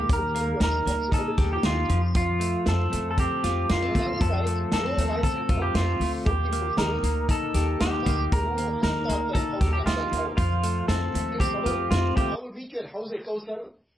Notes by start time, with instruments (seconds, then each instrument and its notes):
Already playing: clean electric guitar A#3 D#4 G4
0.09 upright bass D#2, clean electric guitar A#4, kick, closed hi-hat
0.35 clean electric guitar A#3, closed hi-hat
0.60 upright bass D#2, clean electric guitar D#4 A#4, snare, closed hi-hat
0.86 upright bass D2, clean electric guitar A#3, closed hi-hat
1.11 clean electric guitar D#4 A4, kick, closed hi-hat
1.38 upright bass D#2, clean electric guitar G4, kick, snare, closed hi-hat
1.53 clean electric guitar G4
1.63 upright bass D#2, clean electric guitar D#4 F4, snare, closed hi-hat
1.89 upright bass F2, clean electric guitar F3, closed hi-hat
2.15 clean electric guitar F3 F4, kick, closed hi-hat
2.40 clean electric guitar A3, closed hi-hat
2.66 upright bass F2, clean electric guitar C4 A4, snare, closed hi-hat
2.92 upright bass F2, clean electric guitar A3, closed hi-hat
3.11 clean electric guitar A4
3.18 clean electric guitar C4 G4, kick, closed hi-hat
3.44 upright bass F2, clean electric guitar F4, snare, closed hi-hat
3.69 upright bass F2, clean electric guitar A#3 F4, snare, closed hi-hat
3.82 clean electric guitar C4
3.95 upright bass D#2, clean electric guitar A3, kick, closed hi-hat
4.20 upright bass F2, clean electric guitar F3 A4, kick, closed hi-hat
4.46 clean electric guitar A3, closed hi-hat
4.72 upright bass F2, clean electric guitar A#3 A4, snare, closed hi-hat
4.86 clean electric guitar C4
4.97 upright bass D#2, clean electric guitar A3, closed hi-hat
5.23 clean electric guitar C4 A4, kick, closed hi-hat
5.49 upright bass F2, clean electric guitar F4, kick, closed hi-hat
5.62 clean electric guitar G4
5.74 upright bass F2, clean electric guitar C4 F4, snare, closed hi-hat
6.00 upright bass D2, clean electric guitar A3, open hi-hat
6.26 upright bass D#2, clean electric guitar G4, kick, closed hi-hat
6.52 clean electric guitar A#3, closed hi-hat
6.77 upright bass D#2, clean electric guitar D#4 A#4, snare, closed hi-hat
7.03 upright bass D2, clean electric guitar A#3, closed hi-hat
7.29 clean electric guitar D#4 A4, kick, closed hi-hat
7.54 upright bass D#2, clean electric guitar G4, snare, closed hi-hat
7.80 upright bass D#2, clean electric guitar D#4 G4, snare, closed hi-hat
8.06 upright bass D2, clean electric guitar A#3, kick, closed hi-hat
8.32 upright bass D#2, clean electric guitar A#4, kick, closed hi-hat
8.58 clean electric guitar A#3, closed hi-hat
8.83 upright bass D#2, clean electric guitar D#4 A#4, snare, closed hi-hat
9.09 upright bass D2, clean electric guitar A#3, closed hi-hat
9.33 clean electric guitar D#4 A4, kick, closed hi-hat
9.61 upright bass D#2, clean electric guitar G4, kick, snare, closed hi-hat
9.73 clean electric guitar G4
9.86 upright bass D#2, clean electric guitar D#4 F4, snare, closed hi-hat
10.12 upright bass D#2, clean electric guitar A#3, closed hi-hat
10.37 upright bass F2, clean electric guitar F3 F4, kick, closed hi-hat
10.63 clean electric guitar A3, closed hi-hat
10.88 upright bass F2, clean electric guitar C4 A4, snare, closed hi-hat
11.14 upright bass D#2, clean electric guitar A3, closed hi-hat
11.40 clean electric guitar C4 G4, kick, closed hi-hat
11.65 upright bass F2, clean electric guitar F4, closed hi-hat
11.91 upright bass F2, clean electric guitar C4 F4, snare, closed hi-hat
12.17 upright bass D#2, clean electric guitar A3 G4, kick, closed hi-hat